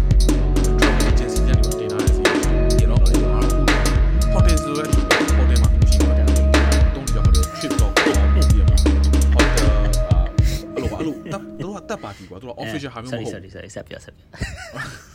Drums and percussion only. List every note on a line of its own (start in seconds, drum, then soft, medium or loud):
0.11 kick loud
0.20 tambourine medium
0.29 snare medium
0.29 closed hi-hat medium
0.56 snare soft
0.56 closed hi-hat soft
0.64 closed hi-hat medium
0.82 snare loud
0.82 snare medium
1.00 snare soft
1.00 closed hi-hat medium
1.00 tambourine medium
1.03 snare soft
1.06 kick medium
1.06 snare soft
1.36 closed hi-hat medium
1.36 tambourine soft
1.54 kick loud
1.64 tambourine medium
1.71 closed hi-hat medium
1.89 tambourine soft
1.99 snare soft
1.99 closed hi-hat soft
2.07 kick medium
2.07 closed hi-hat medium
2.25 snare loud
2.35 snare medium
2.43 closed hi-hat medium
2.70 tambourine medium
2.79 kick loud
2.79 closed hi-hat medium
2.97 kick loud
3.06 tambourine medium
3.14 snare medium
3.14 closed hi-hat medium
3.42 snare soft
3.42 closed hi-hat soft
3.50 closed hi-hat medium
3.68 snare loud
3.68 snare medium
3.86 snare soft
3.86 closed hi-hat medium
3.86 tambourine medium
3.95 kick medium
4.22 closed hi-hat medium
4.22 tambourine soft
4.39 kick loud
4.49 tambourine medium
4.57 closed hi-hat medium
4.75 tambourine soft
4.85 snare soft
4.85 closed hi-hat soft
4.89 snare soft
4.93 kick medium
4.93 snare soft
4.93 closed hi-hat medium
4.98 snare soft
5.11 snare loud
5.20 snare medium
5.28 closed hi-hat medium
5.56 tambourine medium
5.64 kick loud
5.64 closed hi-hat medium
5.82 kick loud
5.92 tambourine medium
6.00 snare medium
6.00 closed hi-hat medium
6.28 snare soft
6.28 closed hi-hat soft
6.36 closed hi-hat medium
6.54 snare loud
6.54 snare medium
6.72 snare soft
6.72 closed hi-hat medium
6.72 tambourine medium
6.81 kick medium
7.07 closed hi-hat medium
7.07 tambourine soft
7.25 kick loud
7.35 tambourine medium
7.43 closed hi-hat medium
7.61 tambourine soft
7.70 snare soft
7.70 closed hi-hat soft
7.79 kick medium
7.79 closed hi-hat medium
7.97 snare loud
8.06 snare medium
8.14 closed hi-hat medium
8.42 tambourine medium
8.50 kick loud
8.50 closed hi-hat medium
8.68 kick loud
8.78 tambourine medium
8.86 snare medium
9.04 tambourine soft
9.13 snare soft
9.13 closed hi-hat soft
9.21 closed hi-hat medium
9.39 snare loud
9.39 snare medium
9.57 snare soft
9.57 closed hi-hat medium
9.57 tambourine medium
9.62 snare soft
9.67 kick medium
9.93 closed hi-hat medium
9.93 tambourine soft
10.11 kick loud
10.38 kick loud